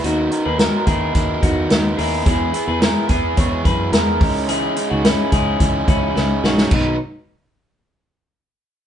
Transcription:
<<
  \new Staff \with { instrumentName = "Clean electric guitar" } { \time 4/4 \key b \major \tempo 4 = 108 <dis' fis'>8. <gis' b'>16 <fis' ais'>8 <e' gis'>4 <dis' fis'>4 <e' gis'>8 | <e' gis'>8. <gis' b'>16 <e' ais'>8 <e' gis'>8 <gis' cis''>8 <gis' b'>8 <e' ais'>4 | <e' gis'>8. <dis' fis'>16 <cis' e'>8 <e' gis'>4 <cis' e'>4 <dis' fis'>8 | dis'8 r2. r8 | }
  \new Staff \with { instrumentName = "Overdriven electric guitar" } { \time 4/4 \key b \major <dis fis b dis' ais'>8 <b dis' ais'>8 <fis b dis' ais'>8 <b dis' ais'>8 <dis fis b dis' ais'>4 <fis b dis' ais'>8 <b dis' ais'>8 | <e gis b e' gis'>8 <b e' gis'>8 <gis b e' gis'>8 <b e' gis'>8 <e gis b e' gis'>4 <gis b e' gis'>8 <gis cis' dis' gis'>8 | <cis e gis cis' dis' gis'>8 <gis cis' dis' gis'>8 <gis cis' dis' gis'>8 <gis cis' dis' gis'>8 <cis e gis cis' dis' gis'>4 <gis cis' dis' gis'>4 | <b, dis fis b dis' b'>8 r2. r8 | }
  \new Staff \with { instrumentName = "Fingered electric bass" } { \clef bass \time 4/4 \key b \major dis,8 r16 dis,8 r16 dis,8 dis,8 e,8 dis,8 dis,8 | e,8 r16 e,8 r16 e,8 e,8 fis,8 e,8 cis,8~ | cis,8 r16 cis,8 r16 cis,8 cis,8 cis,8 cis,8 ais,,8 | b,,8 r2. r8 | }
  \new DrumStaff \with { instrumentName = "Drums" } \drummode { \time 4/4 hh8 hh8 <hh sn>8 <hh bd>8 <hh bd>8 <hh bd>8 <hh sn>8 hho8 | <hh bd>8 hh8 <hh sn>8 <hh bd>8 <hh bd>8 <hh bd>8 <hh sn>8 <hho bd>8 | hh8 hh8 <hh sn>8 <hh bd>8 <hh bd>8 <hh bd>8 sn8 sn16 sn16 | <cymc bd>4 r4 r4 r4 | }
>>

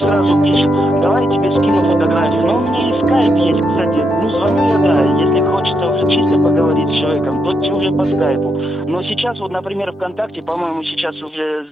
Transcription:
<<
  \new Staff \with { instrumentName = "Upright piano" } { \time 3/4 \key g \major \tempo 4 = 118 << { r2. | r16 a''8 r2 r16 | r2. | r16 a''8 r2 r16 |
r2. | <g, d b d' g' b'>2.~ | <g, d b d' g' b'>2. | } \\ { <g' d''>16 b''16 g'16 d''16 g'16 b''16 g'16 d''16 g'16 b''16 g'16 d''16 | c''8 e'16 c''16 e'16 a''16 e'16 c''16 e'16 a''16 e'16 c''16 | e'16 a''16 e'16 c''16 e'16 a''16 e'16 c''16 e'16 a''16 e'16 c''16 | d''8 fis'16 d''16 fis'16 a''16 fis'16 d''16 fis'16 a''16 fis'16 d''16 |
fis'16 a''16 fis'16 d''16 fis'16 a''16 fis'16 d''16 fis'16 a''16 fis'16 d''16 | r2. | r2. | } >> }
  \new Staff \with { instrumentName = "Upright piano" } { \clef bass \time 3/4 \key g \major g,8 d8 b4 r4 | g,8 e8 a4 r4 | g,8 e8 a4 r4 | g,8 d8 a4 r4 |
g,8 d8 a4 r4 | r2. | r2. | }
>>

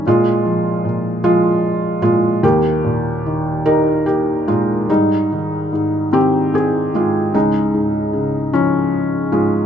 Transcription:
<<
  \new Staff \with { instrumentName = "Felt piano" } { \time 6/8 \key ees \mixolydian \tempo 4. = 50 <aes f'>4. <aes f'>4 <aes f'>8 | <bes g'>4. <ees' bes'>8 <bes g'>8 <aes f'>8 | <g ees'>4. <c' g'>8 <c' aes'>8 <aes f'>8 | <aes ees'>4. des'4 <aes f'>8 | }
  \new Staff \with { instrumentName = "Felt piano" } { \clef bass \time 6/8 \key ees \mixolydian bes,8 f8 bes,8 f4 bes,8 | ees,8 bes,8 ees8 g'4 bes,8 | aes,8 ees8 aes,8 ees4 aes,8 | des,8 aes,8 des8 f4 aes,8 | }
>>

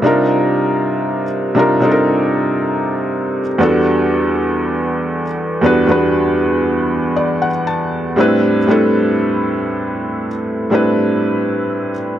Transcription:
\new Staff \with { instrumentName = "Felt piano" } { \time 4/4 \key a \minor \tempo 4 = 59 << { r1 | r2. d''16 fis''16 a''8 | r1 | } \\ { <c g d' ees' f' bes'>4~ <c g d' ees' f' bes'>16 r16 <c g d' ees' f' bes'>16 <c g d' ees' f' a' bes'>4. r16 <e, g b d' fis' a'>8~ | <e, g b d' fis' a'>4 r8 <e, g b d' fis' b'>16 <e, g b d' fis' b'>4. r8. | <a, g c' d' e' b'>8 <a, g c' d' e' a'>4. r8 <a, g c' d' e' b'>4~ <a, g c' d' e' b'>16 r16 | } >> }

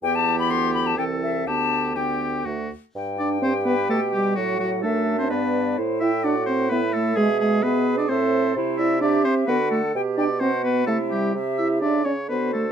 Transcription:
<<
  \new Staff \with { instrumentName = "Flute" } { \time 3/4 \key g \major \tempo 4 = 128 g''16 a''8 b''16 c'''8 b''16 a''16 g''8 e''8 | a''4 g''4 r4 | g''2. | fis''4 e''4 d''4 |
c''8 g''8 fis''4 e''4~ | e''2 e''4 | c''8 d''8 e''4 fis''4 | g''8 g''8 fis''4 e''4 |
e''4 e''8 d''8 c''4 | }
  \new Staff \with { instrumentName = "Oboe" } { \time 3/4 \key g \major g'2 a'4 | g'4 g'4 fis'8 r8 | r8 d''8 c''8 b'8 a'8 g'8 | fis'8 fis'8 a'8. c''16 b'4 |
r8 e''8 d''8 c''8 b'8 a'8 | gis'8 gis'8 b'8. d''16 c''4 | r8 e''8 d''8 c''8 b'8 a'8 | r8 d''8 c''8 b'8 a'8 g'8 |
r8 e''8 d''8 cis''8 b'8 a'8 | }
  \new Staff \with { instrumentName = "Clarinet" } { \time 3/4 \key g \major b2 c'4 | b4 b4 a8 r8 | r4 g'2 | fis'4 d'2 |
e'4 fis'4 e'4 | gis'4 gis'4 a'4 | e'4 g'4 fis'4 | g'4 fis'4 e'4 |
g'4. r8 fis'4 | }
  \new Staff \with { instrumentName = "French horn" } { \time 3/4 \key g \major e2 e4 | d4 d4 d8 r8 | r8 d'8 c'8 b8 a8 g8 | fis8 fis8 a8. c'16 b4 |
r8 e'8 d'8 c'8 b8 a8 | gis8 gis8 b8. d'16 c'4 | r8 e'8 d'8 c'8 b8 a8 | r8 d'8 c'8 b8 a8 g8 |
r8 e'8 d'8 cis'8 b8 a8 | }
  \new Staff \with { instrumentName = "Bassoon" } { \clef bass \time 3/4 \key g \major e,4 d,4 c,4 | d,2 d,8 r8 | g,2 b,4 | a,4 fis,4 g,4 |
a,2. | b,2 a,4 | c4. r8 d4 | b,2 c4 |
c4 cis4 d4 | }
>>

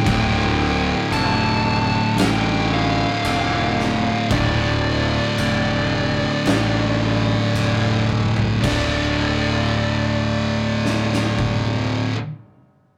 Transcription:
<<
  \new Staff \with { instrumentName = "Lead electric guitar" } { \time 4/4 \key d \minor \tempo 4 = 56 g''4 a''4 g''8 f''4. | d''4 d''2~ d''8 r8 | d''1 | }
  \new Staff \with { instrumentName = "Distorted electric guitar" } { \clef bass \time 4/4 \key d \minor <d, a, d>2 <d, a, d>2 | <d, a, d>2 <d, a, d>2 | <d, a, d>1 | }
  \new Staff \with { instrumentName = "Distorted electric guitar" } { \clef bass \time 4/4 \key d \minor <d, a, d>1 | <d, a, d>1 | <d, a, d>1 | }
  \new Staff \with { instrumentName = "Fingered electric bass" } { \clef bass \time 4/4 \key d \minor d,,4 f,,4 a,,4 f,,4 | d,,4 f,,4 a,,4 f,,4 | d,,1 | }
  \new DrumStaff \with { instrumentName = "Drums" } \drummode { \time 4/4 <cymc bd>4 cymc4 <cymc sn>4 cymc8 sn8 | <cymc bd>4 cymc4 <cymc sn>4 cymc8 bd16 tomfh16 | <cymc bd>4 r4 sn16 sn16 bd8 r4 | }
>>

